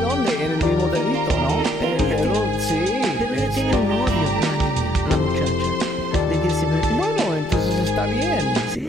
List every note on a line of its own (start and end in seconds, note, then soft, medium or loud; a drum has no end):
0.00 0.16 F1 medium
0.00 0.50 F3 medium
0.00 0.50 C4 medium
0.00 0.50 G4 medium
0.00 0.58 G4 medium
0.00 0.50 A4 medium
0.00 0.51 E5 medium
0.00 0.58 G5 medium
0.10 closed hi-hat medium
0.26 snare medium
0.26 closed hi-hat medium
0.45 muted fingered electric bass stroke soft
0.60 0.90 D#2 medium
0.60 1.72 D#3 medium
0.60 1.72 D#4 medium
0.60 1.73 F4 medium
0.60 1.73 G4 medium
0.60 1.96 A#4 medium
0.60 1.73 D5 medium
0.60 1.96 A#5 medium
0.60 kick medium
0.60 closed hi-hat medium
0.80 closed hi-hat soft
0.95 1.14 A#3 soft
0.95 1.13 D#4 medium
0.95 closed hi-hat medium
1.14 1.30 C4 medium
1.14 1.29 F4 medium
1.14 closed hi-hat soft
1.30 1.60 D#2 medium
1.30 1.48 D4 medium
1.30 1.48 G4 medium
1.30 kick medium
1.30 closed hi-hat medium
1.49 1.64 D#4 medium
1.49 1.64 A4 medium
1.49 closed hi-hat medium
1.64 1.82 D4 soft
1.64 1.82 G4 medium
1.64 snare medium
1.64 closed hi-hat medium
1.83 2.16 C4 soft
1.83 2.16 F4 medium
1.99 2.88 G#1 medium
1.99 3.10 G#3 medium
1.99 3.10 D#4 medium
1.99 3.10 G#4 medium
1.99 3.69 G#4 medium
1.99 3.11 A#4 medium
1.99 3.11 C5 medium
1.99 3.69 G#5 medium
1.99 kick medium
1.99 closed hi-hat medium
2.18 closed hi-hat soft
2.34 closed hi-hat medium
2.53 closed hi-hat soft
2.68 closed hi-hat medium
2.86 closed hi-hat medium
3.02 snare medium
3.02 closed hi-hat medium
3.22 muted fingered electric bass stroke soft
3.38 3.73 G#1 medium
3.38 closed hi-hat medium
3.56 3.72 D#4 soft
3.56 3.72 G#4 medium
3.56 closed hi-hat soft
3.71 4.02 G1 medium
3.71 4.64 G3 medium
3.71 3.90 C4 medium
3.71 4.64 D4 medium
3.71 4.65 F4 medium
3.71 3.90 F4 medium
3.71 5.07 G4 medium
3.71 4.65 G4 medium
3.71 4.65 D5 medium
3.71 5.07 A#5 medium
3.71 kick medium
3.71 closed hi-hat medium
3.91 4.06 D4 medium
3.91 4.06 G4 medium
4.07 4.37 G1 medium
4.07 4.25 A#3 medium
4.07 4.25 E4 medium
4.07 kick medium
4.07 closed hi-hat medium
4.26 5.07 A3 medium
4.26 5.07 D4 medium
4.26 closed hi-hat medium
4.42 snare medium
4.42 closed hi-hat medium
4.60 kick medium
4.60 closed hi-hat soft
4.76 5.06 E1 medium
4.76 closed hi-hat medium
4.95 kick medium
4.95 closed hi-hat medium
5.10 5.70 F1 medium
5.10 6.02 F3 medium
5.10 6.02 C4 medium
5.10 6.03 E4 medium
5.10 6.03 G4 medium
5.10 6.03 A4 medium
5.10 6.12 C5 medium
5.10 6.12 C6 medium
5.10 kick medium
5.10 closed hi-hat medium
5.30 closed hi-hat soft
5.46 closed hi-hat medium
5.64 closed hi-hat medium
5.80 snare loud
5.80 closed hi-hat medium
5.98 muted fingered electric bass stroke soft
6.13 6.98 D#2 medium
6.13 7.24 D#3 medium
6.13 7.25 D#4 medium
6.13 7.25 F4 medium
6.13 7.25 G4 medium
6.13 7.49 A4 medium
6.13 7.26 D5 medium
6.13 7.49 A5 medium
6.13 kick medium
6.13 closed hi-hat medium
6.34 closed hi-hat soft
6.49 closed hi-hat medium
6.83 kick medium
6.83 closed hi-hat medium
7.03 closed hi-hat soft
7.18 snare medium
7.18 closed hi-hat medium
7.51 8.41 G#1 medium
7.51 8.63 G#3 medium
7.51 8.63 D#4 medium
7.51 8.75 G#4 medium
7.51 8.63 G#4 medium
7.51 8.64 A#4 medium
7.51 8.64 C5 medium
7.51 8.75 G#5 medium
7.51 kick medium
7.51 closed hi-hat medium
7.71 closed hi-hat medium
7.87 closed hi-hat medium
8.21 closed hi-hat medium
8.40 closed hi-hat medium
8.55 snare medium
8.55 closed hi-hat medium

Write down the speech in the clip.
¿dónde? En el mismo dedito, ¿no? Pero en el dedo, sí. pero ella es- tiene un novio, la niña, la muchacha, de 19. Bueno, entonces está bien. Sí.